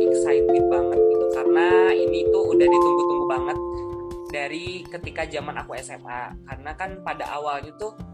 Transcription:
0, 0, Header, 1, 2, 480
1, 0, Start_track
1, 0, Key_signature, -1, "major"
1, 0, Tempo, 874636
1, 269, Tempo, 955414
1, 749, Tempo, 1081081
1, 1229, Tempo, 1147228
1, 1230, Time_signature, 3, 2, 24, 8
1, 3567, End_track
2, 0, Start_track
2, 0, Title_t, "Celesta"
2, 0, Program_c, 0, 8
2, 0, Control_c, 0, 64, 127
2, 0, Note_on_c, 0, 65, 79
2, 0, Note_on_c, 0, 69, 57
2, 0, Note_on_c, 0, 76, 104
2, 37, Note_on_c, 0, 72, 62
2, 103, Note_off_c, 0, 69, 0
2, 159, Note_on_c, 0, 69, 54
2, 225, Note_off_c, 0, 72, 0
2, 261, Note_off_c, 0, 65, 0
2, 267, Note_on_c, 0, 65, 58
2, 269, Note_on_c, 0, 77, 76
2, 270, Note_off_c, 0, 76, 0
2, 343, Note_off_c, 0, 69, 0
2, 386, Note_on_c, 0, 72, 56
2, 507, Note_on_c, 0, 69, 56
2, 576, Note_off_c, 0, 72, 0
2, 631, Note_on_c, 0, 72, 55
2, 701, Note_off_c, 0, 69, 0
2, 749, Note_off_c, 0, 65, 0
2, 755, Note_on_c, 0, 65, 59
2, 821, Note_off_c, 0, 72, 0
2, 866, Note_on_c, 0, 69, 61
2, 983, Note_off_c, 0, 77, 0
2, 990, Note_on_c, 0, 72, 59
2, 1057, Note_off_c, 0, 69, 0
2, 1109, Note_on_c, 0, 69, 53
2, 1183, Note_off_c, 0, 72, 0
2, 1218, Note_off_c, 0, 65, 0
2, 1231, Note_on_c, 0, 65, 78
2, 1232, Note_off_c, 0, 69, 0
2, 1242, Control_c, 0, 64, 0
2, 1261, Note_on_c, 0, 72, 64
2, 1290, Note_on_c, 0, 81, 60
2, 1316, Note_on_c, 0, 84, 64
2, 1374, Control_c, 0, 64, 127
2, 3251, Note_off_c, 0, 65, 0
2, 3281, Note_off_c, 0, 72, 0
2, 3310, Note_off_c, 0, 81, 0
2, 3336, Note_off_c, 0, 84, 0
2, 3567, End_track
0, 0, End_of_file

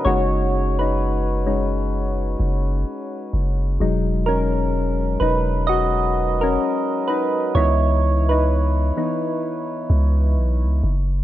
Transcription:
0, 0, Header, 1, 3, 480
1, 0, Start_track
1, 0, Tempo, 937500
1, 27, Time_signature, 4, 2, 24, 8
1, 5753, End_track
2, 0, Start_track
2, 0, Title_t, "Synth keys"
2, 0, Program_c, 0, 88
2, 0, Control_c, 0, 64, 127
2, 24, Note_on_c, 0, 73, 99
2, 28, Note_on_c, 0, 56, 54
2, 31, Note_on_c, 0, 61, 50
2, 34, Control_c, 0, 64, 0
2, 34, Note_on_c, 0, 63, 60
2, 35, Note_on_c, 0, 66, 76
2, 130, Control_c, 0, 64, 127
2, 389, Note_off_c, 0, 66, 0
2, 403, Note_on_c, 0, 71, 74
2, 408, Note_off_c, 0, 63, 0
2, 415, Note_on_c, 0, 63, 65
2, 416, Note_off_c, 0, 73, 0
2, 743, Note_off_c, 0, 56, 0
2, 744, Note_off_c, 0, 61, 0
2, 747, Note_off_c, 0, 63, 0
2, 749, Note_on_c, 0, 56, 47
2, 750, Note_on_c, 0, 61, 44
2, 753, Note_on_c, 0, 63, 54
2, 967, Note_off_c, 0, 56, 0
2, 968, Note_off_c, 0, 61, 0
2, 969, Note_off_c, 0, 63, 0
2, 1685, Note_off_c, 0, 71, 0
2, 1946, Note_on_c, 0, 54, 58
2, 1950, Note_on_c, 0, 56, 47
2, 1952, Control_c, 0, 64, 0
2, 1952, Note_on_c, 0, 63, 60
2, 2054, Control_c, 0, 64, 127
2, 2182, Note_on_c, 0, 70, 84
2, 2194, Note_on_c, 0, 61, 66
2, 2644, Note_off_c, 0, 70, 0
2, 2650, Note_off_c, 0, 61, 0
2, 2662, Note_on_c, 0, 71, 89
2, 2668, Note_off_c, 0, 63, 0
2, 2674, Note_on_c, 0, 63, 69
2, 2887, Note_off_c, 0, 71, 0
2, 2894, Note_off_c, 0, 63, 0
2, 2903, Note_on_c, 0, 75, 101
2, 2915, Note_on_c, 0, 66, 76
2, 3270, Note_off_c, 0, 66, 0
2, 3283, Note_on_c, 0, 70, 89
2, 3294, Note_on_c, 0, 61, 72
2, 3296, Note_off_c, 0, 75, 0
2, 3605, Note_off_c, 0, 70, 0
2, 3610, Note_off_c, 0, 61, 0
2, 3623, Note_on_c, 0, 71, 90
2, 3634, Note_on_c, 0, 63, 65
2, 3694, Note_off_c, 0, 71, 0
2, 3705, Note_off_c, 0, 63, 0
2, 3846, Note_off_c, 0, 54, 0
2, 3848, Note_off_c, 0, 56, 0
2, 3865, Note_on_c, 0, 73, 102
2, 3868, Note_on_c, 0, 52, 54
2, 3872, Note_on_c, 0, 59, 52
2, 3873, Control_c, 0, 64, 0
2, 3875, Note_on_c, 0, 63, 61
2, 3876, Note_on_c, 0, 64, 78
2, 3976, Control_c, 0, 64, 127
2, 4230, Note_off_c, 0, 64, 0
2, 4244, Note_on_c, 0, 71, 78
2, 4249, Note_off_c, 0, 63, 0
2, 4255, Note_on_c, 0, 63, 63
2, 4257, Note_off_c, 0, 73, 0
2, 4567, Note_off_c, 0, 52, 0
2, 4569, Note_off_c, 0, 59, 0
2, 4590, Note_off_c, 0, 63, 0
2, 4592, Note_on_c, 0, 52, 50
2, 4593, Note_on_c, 0, 59, 45
2, 4596, Note_on_c, 0, 63, 55
2, 4809, Note_off_c, 0, 52, 0
2, 4810, Note_off_c, 0, 59, 0
2, 4811, Note_off_c, 0, 63, 0
2, 5526, Note_off_c, 0, 71, 0
2, 5553, Control_c, 0, 64, 0
2, 5647, Control_c, 0, 64, 127
2, 5753, End_track
3, 0, Start_track
3, 0, Title_t, "808-style bass"
3, 0, Program_c, 1, 38
3, 29, Note_on_c, 1, 30, 110
3, 1207, Note_off_c, 1, 30, 0
3, 1227, Note_on_c, 1, 30, 97
3, 1457, Note_off_c, 1, 30, 0
3, 1708, Note_on_c, 1, 30, 95
3, 1938, Note_off_c, 1, 30, 0
3, 1947, Note_on_c, 1, 28, 105
3, 2646, Note_off_c, 1, 28, 0
3, 2666, Note_on_c, 1, 28, 94
3, 3366, Note_off_c, 1, 28, 0
3, 3866, Note_on_c, 1, 37, 105
3, 4566, Note_off_c, 1, 37, 0
3, 5068, Note_on_c, 1, 37, 104
3, 5307, Note_on_c, 1, 35, 91
3, 5315, Note_off_c, 1, 37, 0
3, 5447, Note_on_c, 1, 37, 95
3, 5455, Note_off_c, 1, 35, 0
3, 5542, Note_off_c, 1, 37, 0
3, 5548, Note_on_c, 1, 30, 100
3, 5753, Note_off_c, 1, 30, 0
3, 5753, End_track
0, 0, End_of_file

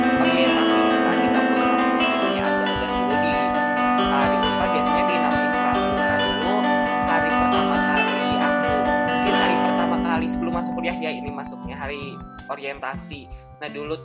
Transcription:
0, 0, Header, 1, 2, 480
1, 0, Start_track
1, 0, Key_signature, 1, "major"
1, 0, Tempo, 441826
1, 510, Time_signature, 4, 2, 24, 8
1, 15226, End_track
2, 0, Start_track
2, 0, Title_t, "Clean electric guitar"
2, 0, Program_c, 0, 27
2, 0, Note_on_c, 0, 45, 79
2, 0, Note_on_c, 0, 59, 60
2, 0, Note_on_c, 0, 64, 69
2, 31, Note_on_c, 0, 60, 63
2, 255, Note_off_c, 0, 64, 0
2, 268, Note_on_c, 0, 64, 72
2, 494, Note_off_c, 0, 45, 0
2, 500, Note_off_c, 0, 64, 0
2, 507, Note_on_c, 0, 45, 85
2, 513, Note_on_c, 0, 64, 73
2, 736, Note_off_c, 0, 59, 0
2, 740, Note_on_c, 0, 59, 61
2, 968, Note_off_c, 0, 60, 0
2, 981, Note_on_c, 0, 60, 63
2, 1214, Note_off_c, 0, 59, 0
2, 1219, Note_on_c, 0, 59, 67
2, 1446, Note_off_c, 0, 60, 0
2, 1459, Note_on_c, 0, 60, 62
2, 1698, Note_off_c, 0, 59, 0
2, 1702, Note_on_c, 0, 59, 59
2, 1925, Note_off_c, 0, 60, 0
2, 1938, Note_on_c, 0, 60, 62
2, 2162, Note_off_c, 0, 64, 0
2, 2175, Note_on_c, 0, 64, 72
2, 2413, Note_on_c, 0, 55, 64
2, 2416, Note_off_c, 0, 45, 0
2, 2463, Note_off_c, 0, 64, 0
2, 2464, Note_off_c, 0, 60, 0
2, 2654, Note_on_c, 0, 62, 53
2, 2895, Note_on_c, 0, 71, 57
2, 3129, Note_off_c, 0, 59, 0
2, 3133, Note_on_c, 0, 59, 54
2, 3367, Note_off_c, 0, 62, 0
2, 3372, Note_on_c, 0, 62, 49
2, 3608, Note_off_c, 0, 59, 0
2, 3612, Note_on_c, 0, 59, 52
2, 3847, Note_off_c, 0, 62, 0
2, 3851, Note_on_c, 0, 62, 52
2, 4089, Note_off_c, 0, 59, 0
2, 4093, Note_on_c, 0, 59, 57
2, 4326, Note_off_c, 0, 55, 0
2, 4330, Note_on_c, 0, 55, 70
2, 4571, Note_off_c, 0, 62, 0
2, 4575, Note_on_c, 0, 62, 54
2, 4807, Note_off_c, 0, 71, 0
2, 4812, Note_on_c, 0, 71, 57
2, 5047, Note_off_c, 0, 59, 0
2, 5052, Note_on_c, 0, 59, 54
2, 5282, Note_off_c, 0, 62, 0
2, 5286, Note_on_c, 0, 62, 57
2, 5522, Note_off_c, 0, 59, 0
2, 5526, Note_on_c, 0, 59, 53
2, 5765, Note_off_c, 0, 62, 0
2, 5769, Note_on_c, 0, 62, 52
2, 6005, Note_off_c, 0, 59, 0
2, 6009, Note_on_c, 0, 59, 55
2, 6245, Note_off_c, 0, 55, 0
2, 6249, Note_on_c, 0, 55, 67
2, 6486, Note_off_c, 0, 62, 0
2, 6490, Note_on_c, 0, 62, 57
2, 6724, Note_off_c, 0, 71, 0
2, 6729, Note_on_c, 0, 71, 62
2, 6967, Note_off_c, 0, 59, 0
2, 6971, Note_on_c, 0, 59, 55
2, 7205, Note_off_c, 0, 62, 0
2, 7210, Note_on_c, 0, 62, 50
2, 7445, Note_off_c, 0, 59, 0
2, 7449, Note_on_c, 0, 59, 52
2, 7687, Note_off_c, 0, 62, 0
2, 7691, Note_on_c, 0, 62, 54
2, 7925, Note_off_c, 0, 59, 0
2, 7930, Note_on_c, 0, 59, 54
2, 8171, Note_off_c, 0, 55, 0
2, 8175, Note_on_c, 0, 55, 73
2, 8411, Note_off_c, 0, 62, 0
2, 8416, Note_on_c, 0, 62, 58
2, 8653, Note_off_c, 0, 71, 0
2, 8657, Note_on_c, 0, 69, 49
2, 8775, Note_off_c, 0, 69, 0
2, 8775, Note_on_c, 0, 71, 49
2, 8895, Note_off_c, 0, 59, 0
2, 8899, Note_on_c, 0, 59, 52
2, 9135, Note_off_c, 0, 62, 0
2, 9139, Note_on_c, 0, 62, 49
2, 9374, Note_off_c, 0, 59, 0
2, 9379, Note_on_c, 0, 59, 49
2, 9615, Note_off_c, 0, 62, 0
2, 9619, Note_on_c, 0, 62, 49
2, 9859, Note_off_c, 0, 59, 0
2, 9863, Note_on_c, 0, 59, 52
2, 10063, Note_off_c, 0, 55, 0
2, 10067, Note_on_c, 0, 55, 64
2, 10100, Note_off_c, 0, 62, 0
2, 10105, Note_on_c, 0, 62, 71
2, 10131, Note_off_c, 0, 59, 0
2, 10135, Note_on_c, 0, 59, 70
2, 10147, Note_off_c, 0, 71, 0
2, 10163, Note_on_c, 0, 71, 67
2, 13869, Note_off_c, 0, 55, 0
2, 13907, Note_off_c, 0, 62, 0
2, 13938, Note_off_c, 0, 59, 0
2, 13966, Note_off_c, 0, 71, 0
2, 15226, End_track
0, 0, End_of_file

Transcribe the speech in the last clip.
orientasi gitu kan di kampus-kampus biasanya ada dan dulu di uh, di Unpad biasanya dinamain Prabu. Nah dulu hari pertama kali aku mungkin hari pertama kali sebelum masuk kuliah ya ini masuknya hari orientasi. Nah dulu